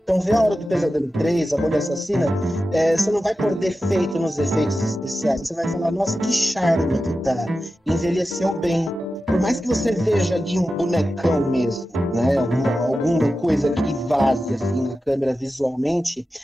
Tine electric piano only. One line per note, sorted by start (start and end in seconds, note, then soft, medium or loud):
0.30 0.90 F3 medium
0.30 0.90 D4 medium
0.30 0.90 E4 medium
0.30 0.90 C5 medium
1.15 1.44 F3 medium
1.15 1.45 D4 medium
1.15 1.45 E4 medium
1.15 1.45 G4 medium
1.57 1.67 F3 medium
1.57 1.67 D4 medium
1.57 1.67 E4 medium
1.57 1.67 C5 medium
1.71 2.01 F3 medium
1.71 2.01 D4 medium
1.71 2.01 E4 medium
1.71 2.01 C5 medium
2.13 2.27 F3 medium
2.13 2.27 D4 medium
2.13 2.27 E4 medium
2.13 2.27 D5 medium
2.27 3.17 G3 loud
2.27 3.17 B3 medium
2.27 3.17 F4 medium
2.27 3.17 A4 loud
3.39 3.69 G3 medium
3.39 3.69 B3 medium
3.39 3.69 F4 medium
3.39 3.69 A4 medium
3.82 3.91 G3 medium
3.82 3.91 B3 medium
3.82 3.92 F4 medium
3.82 3.92 A4 medium
3.95 4.25 G3 medium
3.95 4.25 B3 medium
3.95 4.25 F4 medium
3.95 4.25 A4 medium
3.95 4.21 B5 medium
4.23 4.37 G5 medium
4.38 4.50 G3 medium
4.38 4.52 B3 medium
4.38 4.52 F4 medium
4.38 4.51 A4 medium
4.38 4.77 E5 medium
4.51 5.41 G3 loud
4.51 5.42 C4 medium
4.51 5.42 E4 medium
4.51 5.42 A4 loud
5.63 5.93 G3 medium
5.63 5.93 C4 medium
5.63 5.93 E4 medium
5.63 5.94 A4 medium
6.06 6.16 G3 medium
6.06 6.16 C4 medium
6.06 6.16 E4 medium
6.06 6.16 A4 medium
6.19 6.49 G3 medium
6.19 6.49 C4 medium
6.19 6.49 E4 medium
6.19 6.50 A4 medium
6.62 6.74 G3 medium
6.62 6.76 C4 medium
6.62 6.74 E4 medium
6.62 6.76 A4 medium
6.75 7.66 G3 medium
6.75 7.66 D4 medium
6.75 7.66 E4 medium
6.75 7.66 A#4 medium
7.88 8.18 G3 medium
7.88 8.18 D4 medium
7.88 8.18 E4 medium
7.88 8.18 A#4 medium
8.31 8.40 G3 medium
8.31 8.40 D4 medium
8.31 8.40 E4 medium
8.31 8.40 A#4 medium
8.44 8.74 G3 medium
8.44 8.74 D4 medium
8.44 8.74 E4 medium
8.44 8.74 A#4 medium
8.44 8.70 A5 medium
8.72 8.86 G5 medium
8.86 9.16 G3 medium
8.86 9.16 D4 medium
8.86 9.16 E4 medium
8.86 9.17 A4 medium
8.86 8.99 E5 medium
9.00 9.26 D5 medium
9.28 9.58 F3 loud
9.28 9.58 D4 medium
9.28 9.58 E4 medium
9.28 9.58 C5 loud
9.71 10.00 F3 medium
9.71 10.00 D4 medium
9.71 10.01 E4 medium
9.71 10.01 D5 loud
10.12 10.58 G3 medium
10.12 10.58 D4 medium
10.12 10.58 F4 medium
10.12 10.58 B4 medium
10.68 11.18 G3 medium
10.68 11.18 D4 medium
10.68 11.18 F4 medium
10.68 11.18 B4 medium
11.24 11.80 G3 loud
11.24 11.80 E4 medium
11.24 11.81 F4 loud
11.24 11.32 G#4 medium
11.31 11.84 A4 loud
11.95 12.24 G3 loud
11.95 12.25 E4 medium
11.95 12.25 F4 medium
11.95 12.25 A4 medium
12.36 12.64 G3 medium
12.36 12.65 E4 medium
12.36 12.65 F4 medium
12.36 12.64 A4 medium
12.65 12.87 A#3 loud
12.65 12.87 D4 medium
12.65 12.88 A4 medium
12.65 12.88 C5 loud
12.93 13.42 A#3 medium
12.93 13.42 D4 medium
12.93 13.43 A4 medium
12.93 13.00 B4 medium
13.00 13.46 C5 medium
13.64 13.73 A#3 medium
13.64 13.73 D4 medium
13.64 13.73 A4 medium
13.64 13.73 D5 loud
13.77 14.06 C4 medium
13.77 14.06 E4 medium
13.77 14.07 F4 medium
13.77 14.07 D5 loud
14.19 14.49 C4 medium
14.19 14.49 E4 medium
14.19 14.49 F4 medium
14.19 14.49 D5 loud
14.61 14.95 B3 medium
14.61 14.95 F4 medium
14.61 14.95 G4 medium
14.61 14.95 D5 medium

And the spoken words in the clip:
Então, vê a Hora do Pesadelo 3, A Mulher Assassina, é, você não vai pôr defeito nos efeitos especiais. Você vai falar, nossa, que charme que tá. Envelheceu bem por mais que você veja ali um bonecão mesmo, né, uma, alguma coisa que vaze assim na câmera visualmente,